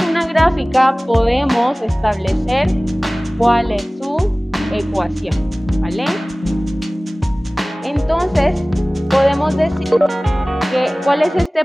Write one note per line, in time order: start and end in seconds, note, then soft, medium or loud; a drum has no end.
0.00 0.35 F#3 medium
0.00 0.37 A#3 medium
0.00 0.40 C#4 medium
0.00 0.14 D#4 medium
0.00 0.42 F4 medium
0.00 snare loud
0.00 closed hi-hat medium
0.00 shaker medium
0.21 muted fingered electric bass stroke soft
0.21 shaker soft
0.35 1.35 F#3 medium
0.35 1.37 A#3 medium
0.35 0.73 D#5 medium
0.35 shaker soft
0.39 0.72 C#2 medium
0.39 1.38 C#4 medium
0.39 1.39 F4 medium
0.39 kick medium
0.74 1.11 C#5 medium
0.74 closed hi-hat medium
0.74 shaker medium
0.98 shaker soft
1.14 1.47 C#2 medium
1.14 1.35 F5 medium
1.14 kick loud
1.14 shaker soft
1.37 1.51 F#5 medium
1.50 1.87 G#5 medium
1.50 snare loud
1.50 clap medium
1.50 closed hi-hat medium
1.50 shaker medium
1.75 shaker soft
1.89 2.29 D#2 medium
1.89 2.25 A#5 medium
1.89 kick medium
1.89 shaker soft
2.12 shaker soft
2.25 3.60 G#1 loud
2.25 2.52 F#3 medium
2.25 2.54 A#3 medium
2.25 kick medium
2.25 closed hi-hat medium
2.25 shaker medium
2.29 2.55 C#4 medium
2.29 2.56 D#4 medium
2.48 shaker medium
2.63 3.14 F#3 medium
2.63 3.15 A#3 medium
2.63 kick medium
2.68 3.16 C#4 medium
2.68 3.17 D#4 medium
2.68 shaker medium
2.87 shaker soft
3.04 snare medium
3.04 clap medium
3.04 closed hi-hat medium
3.04 shaker medium
3.25 shaker soft
3.38 4.39 F#3 medium
3.38 4.40 A#3 medium
3.38 shaker medium
3.43 4.42 C#4 medium
3.43 4.43 F#4 medium
3.65 3.78 G#1 medium
3.78 closed hi-hat medium
3.78 shaker medium
4.03 shaker soft
4.19 4.51 F#1 medium
4.19 kick loud
4.19 shaker soft
4.53 5.22 F1 loud
4.53 5.17 G3 medium
4.53 5.18 A3 medium
4.53 snare loud
4.53 clap medium
4.53 closed hi-hat medium
4.53 shaker medium
4.58 5.20 D4 medium
4.58 5.21 D#4 medium
4.79 shaker soft
4.95 shaker soft
5.16 shaker soft
5.28 5.65 A#1 loud
5.28 5.56 F3 medium
5.28 5.57 G#3 medium
5.28 kick loud
5.28 closed hi-hat medium
5.28 shaker medium
5.33 5.59 C4 medium
5.33 5.60 D#4 medium
5.52 shaker medium
5.66 5.89 G#1 medium
5.66 6.17 F3 medium
5.66 6.19 G#3 medium
5.66 kick medium
5.71 6.20 C4 medium
5.71 6.21 D#4 medium
5.71 shaker medium
5.91 shaker soft
6.07 snare medium
6.07 clap medium
6.07 closed hi-hat medium
6.07 shaker medium
6.29 muted fingered electric bass stroke soft
6.29 shaker soft
6.42 6.78 G#1 medium
6.42 7.43 F3 medium
6.42 7.44 G#3 medium
6.42 shaker soft
6.47 7.46 C4 medium
6.47 7.47 D#4 medium
6.67 shaker soft
6.82 closed hi-hat medium
6.82 shaker medium
7.06 shaker soft
7.22 7.55 A#1 medium
7.22 7.57 A#5 medium
7.22 kick loud
7.22 shaker soft
7.45 shaker soft
7.58 7.96 G#4 medium
7.58 7.95 C5 medium
7.58 7.94 G#5 medium
7.58 snare loud
7.58 clap medium
7.58 closed hi-hat medium
7.58 shaker medium
7.83 shaker soft
7.96 8.30 A#1 medium
7.96 8.19 A#4 medium
7.96 8.32 D#5 medium
7.96 kick medium
7.96 shaker soft
8.20 8.38 F4 soft
8.20 8.56 G#4 soft
8.20 shaker soft
8.32 9.67 D#2 loud
8.32 8.60 F#3 medium
8.32 8.61 A#3 medium
8.32 11.46 C#4 medium
8.32 11.46 A#4 medium
8.32 11.46 D#5 medium
8.32 11.46 F#5 medium
8.32 kick loud
8.32 closed hi-hat medium
8.32 shaker medium
8.37 8.62 C#4 medium
8.37 8.64 F4 medium
8.56 shaker medium
8.70 9.21 F#3 medium
8.70 9.23 A#3 medium
8.70 kick medium
8.75 9.24 C#4 medium
8.75 9.25 G#4 medium
8.75 shaker soft
8.95 shaker soft
9.11 snare loud
9.11 clap medium
9.11 closed hi-hat medium
9.11 shaker medium
9.33 shaker soft
9.46 10.47 F#3 medium
9.46 10.48 A#3 medium
9.46 shaker soft
9.51 10.49 C#4 medium
9.51 10.51 F#4 medium
9.71 9.85 D#2 medium
9.86 closed hi-hat medium
9.86 shaker medium
10.09 10.24 C#4 medium
10.09 10.24 A#4 medium
10.09 shaker soft
10.24 10.59 C#2 medium
10.24 10.46 C4 medium
10.24 10.46 G#4 medium
10.24 kick loud
10.24 shaker soft
10.47 10.62 A#3 medium
10.47 10.62 F#4 medium
10.62 10.84 F#3 medium
10.62 10.84 D#4 medium
10.62 snare loud
10.62 clap medium
10.62 closed hi-hat medium
10.62 shaker medium
10.85 11.46 F3 medium
10.85 11.46 C#4 medium
10.85 shaker soft
11.02 shaker soft
11.24 shaker soft
11.36 11.46 D#2 loud
11.36 11.46 F#3 medium
11.36 11.46 A#3 medium
11.36 kick medium
11.36 closed hi-hat medium
11.36 shaker medium
11.41 11.46 C#4 medium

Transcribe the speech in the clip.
una gráfica, podemos establecer cuál es su ecuación. ¿Vale? Entonces, podemos decir que, ¿cuál es este